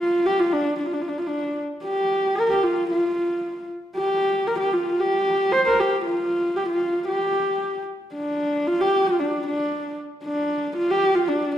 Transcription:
0.00 0.27 F4 medium
0.26 0.41 G4 medium
0.40 0.54 F4 medium
0.53 0.77 D4 medium
0.78 0.88 D4 medium
0.86 0.95 F4 medium
0.93 1.03 D4 medium
1.02 1.10 F4 medium
1.08 1.19 D4 medium
1.18 1.28 F4 medium
1.27 1.58 D4 medium
1.83 2.37 G4 medium
2.36 2.47 A#4 loud
2.47 2.65 G4 medium
2.47 2.51 A#4 medium
2.63 2.89 F4 medium
2.90 3.65 F4 medium
3.96 4.48 G4 medium
4.47 4.58 A#4 medium
4.59 4.74 G4 medium
4.73 5.01 F4 medium
5.00 5.54 G4 medium
5.52 5.65 C5 loud
5.65 5.81 A#4 medium
5.65 5.67 C5 medium
5.80 6.04 G4 medium
6.05 6.58 F4 medium
6.56 6.69 G4 medium
6.69 7.06 F4 medium
7.08 7.83 G4 medium
8.14 8.69 D4 medium
8.67 8.82 F4 medium
8.81 9.08 G4 medium
9.07 9.21 F4 medium
9.20 9.46 D4 medium
9.47 9.95 D4 medium
10.24 10.73 D4 medium
10.76 10.92 F4 medium
10.90 11.16 G4 medium
11.15 11.30 F4 medium
11.28 11.55 D4 medium

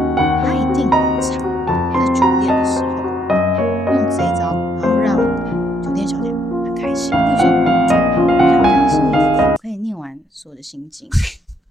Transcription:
0.00 0.15 D#2 soft
0.00 0.21 C#4 soft
0.00 0.16 D#4 soft
0.00 0.16 F#4 soft
0.00 0.16 F#5 medium
0.17 1.65 D#2 soft
0.17 0.93 F#5 medium
0.43 0.84 C4 soft
0.69 1.09 F#4 soft
0.92 1.33 D#5 soft
0.92 1.68 A#5 medium
1.18 1.59 C5 soft
1.44 1.69 F#4 soft
1.67 3.26 F2 medium
1.67 1.94 A5 medium
1.94 2.38 C4 soft
1.94 2.22 C6 medium
2.22 2.65 F#4 soft
2.22 2.49 A#5 medium
2.48 2.92 D#5 soft
2.48 3.30 A5 medium
2.76 3.19 C5 soft
3.04 3.31 F#4 soft
3.30 4.16 F#2 soft
3.30 3.58 D#5 medium
3.58 4.06 A#3 soft
3.58 3.87 C#5 medium
3.87 4.16 C#4 soft
3.87 4.15 F#4 soft
3.87 4.18 D#5 medium
4.19 5.16 F2 soft
4.19 4.84 F5 medium
4.51 5.05 F3 soft
4.83 5.15 A3 soft
4.83 5.15 C4 soft
4.83 5.18 C5 medium
5.14 7.07 A#1 soft
5.18 6.84 A#4 medium
5.52 6.06 F3 soft
5.86 6.38 C#4 soft
6.19 6.71 A#3 soft
6.51 7.02 F4 soft
6.83 7.14 C#4 soft
6.83 7.13 C#5 soft
7.12 7.39 A1 soft
7.12 7.39 F5 medium
7.39 7.64 F3 soft
7.39 7.64 C4 soft
7.39 7.64 F4 soft
7.39 7.66 F#5 medium
7.66 7.89 F3 soft
7.66 7.90 C4 soft
7.66 7.90 F4 soft
7.66 7.92 F5 medium
7.90 8.15 A#1 soft
7.90 8.28 D#5 medium
8.17 8.38 F3 soft
8.17 8.38 C#4 soft
8.17 8.39 F4 soft
8.28 8.41 F5 medium
8.39 8.63 F3 soft
8.39 8.63 C#4 soft
8.39 8.63 F4 soft
8.39 8.65 F#5 medium
8.59 8.86 C2 soft
8.64 9.14 G#5 medium
8.91 9.13 D#3 soft
8.91 9.13 D#4 soft
8.91 9.14 G#4 soft
9.13 9.37 D#3 soft
9.13 9.37 D#4 soft
9.13 9.37 G#4 soft
9.13 9.39 F5 medium
9.39 9.56 C#2 soft
9.39 9.56 D#5 medium

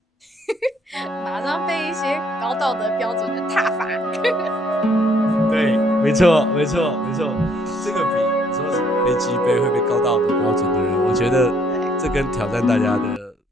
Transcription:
0.94 13.16 F#3 medium
0.94 13.16 C#4 medium
0.94 2.52 G#5 loud
2.50 4.05 E5 loud
3.27 6.17 C#4 medium
4.03 5.24 D#5 medium
4.83 8.16 A3 medium
5.23 5.61 C#5 medium
5.63 6.36 C#5 medium
7.95 8.69 C#5 loud
8.72 11.43 D#4 medium
8.72 9.52 B4 loud
9.50 10.32 G#4 loud
10.29 13.16 C#4 medium
10.29 12.63 F#4 medium
12.63 13.16 B3 soft
12.88 13.16 D#4 medium

